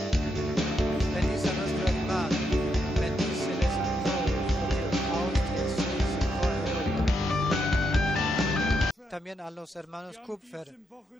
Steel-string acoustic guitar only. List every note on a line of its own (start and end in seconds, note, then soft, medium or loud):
0.00 0.11 D3 medium
0.00 0.13 A3 soft
0.00 0.13 D4 medium
0.00 0.11 E4 medium
0.12 0.55 D3 medium
0.12 0.36 A3 medium
0.12 0.35 D4 medium
0.12 0.33 F#4 medium
0.34 0.57 A3 soft
0.34 0.57 D4 medium
0.34 0.58 F#4 medium
0.55 0.79 D3 medium
0.55 0.78 A3 medium
0.55 0.78 D4 medium
0.55 0.77 F#4 medium
0.77 0.98 D3 medium
0.77 1.00 A3 medium
0.77 1.01 D4 medium
0.77 1.01 F#4 medium
0.99 1.23 D3 medium
0.99 1.23 A3 medium
0.99 1.22 D4 medium
0.99 1.21 F#4 medium
1.22 1.42 D3 medium
1.22 1.43 A3 medium
1.22 1.44 D4 medium
1.22 1.44 F#4 medium
1.43 1.85 D3 medium
1.43 1.67 A3 medium
1.43 1.66 D4 medium
1.43 1.64 F#4 medium
1.65 1.86 A3 soft
1.65 1.87 D4 medium
1.65 1.88 F#4 medium
1.86 2.29 D3 medium
1.86 2.10 A3 medium
1.86 2.09 D4 medium
1.86 2.07 F#4 medium
2.08 2.30 A3 soft
2.08 2.30 D4 medium
2.08 2.31 F#4 medium
2.30 2.52 D3 medium
2.30 2.51 A3 medium
2.30 2.50 D4 medium
2.30 2.49 F#4 medium
2.50 2.71 D3 medium
2.50 2.72 A3 medium
2.50 2.73 D4 medium
2.50 2.74 F#4 medium
2.73 2.96 D3 medium
2.73 2.95 A3 medium
2.73 2.94 D4 medium
2.73 2.93 F#4 medium
2.94 3.15 D3 medium
2.94 3.16 A3 medium
2.94 3.17 D4 medium
2.94 3.18 F#4 medium
3.16 3.59 D3 medium
3.16 3.39 A3 medium
3.16 3.38 D4 medium
3.16 3.37 F#4 medium
3.38 3.60 A3 soft
3.38 3.60 D4 medium
3.38 3.59 F#4 medium
3.61 4.27 C3 medium
3.61 4.04 E3 medium
3.61 3.85 G3 medium
3.61 3.84 C4 medium
3.61 3.82 G4 medium
3.82 4.05 G3 soft
3.82 4.05 C4 medium
3.82 4.06 G4 medium
4.04 4.27 E3 medium
4.04 4.26 G3 medium
4.04 4.26 C4 medium
4.04 4.25 G4 medium
4.26 4.70 C3 medium
4.26 4.45 E3 medium
4.26 4.48 G3 medium
4.26 4.48 C4 medium
4.26 4.49 G4 medium
4.47 4.69 E3 medium
4.47 4.70 G3 medium
4.47 4.68 C4 medium
4.47 4.68 G4 medium
4.68 5.14 C3 medium
4.68 4.89 E3 medium
4.68 4.91 G3 medium
4.68 4.90 C4 medium
4.68 4.92 G4 medium
4.90 5.33 E3 medium
4.90 5.14 G3 medium
4.90 5.13 C4 medium
4.90 5.12 G4 medium
5.12 5.34 G3 soft
5.12 5.35 C4 medium
5.12 5.35 G4 medium
5.34 5.78 C3 medium
5.34 5.76 E3 medium
5.34 5.58 G3 medium
5.34 5.56 C4 medium
5.34 5.55 G4 medium
5.56 5.78 G3 soft
5.56 5.78 C4 medium
5.56 5.79 G4 medium
5.77 6.01 E3 medium
5.77 6.00 G3 medium
5.77 5.99 C4 medium
5.77 5.98 G4 medium
5.99 6.44 C3 medium
5.99 6.21 E3 medium
5.99 6.22 G3 medium
5.99 6.22 C4 medium
5.99 6.24 G4 medium
6.22 6.44 E3 medium
6.22 6.43 G3 medium
6.22 6.42 C4 medium
6.22 6.41 G4 medium
6.43 6.88 C3 medium
6.43 6.63 E3 medium
6.43 6.65 G3 medium
6.43 6.65 C4 medium
6.43 6.66 G4 medium
6.64 7.07 E3 medium
6.64 6.88 G3 medium
6.64 6.87 C4 medium
6.64 6.85 G4 medium
6.86 7.09 G3 soft
6.86 7.08 C4 medium
6.86 7.07 G4 medium
7.08 8.17 G2 medium
7.29 8.37 G3 medium
7.51 8.17 B3 medium
7.74 8.91 D4 medium
7.96 8.91 G4 medium
8.18 8.59 B3 medium
8.38 8.91 G3 medium
8.61 8.91 B3 medium
8.82 8.91 G2 medium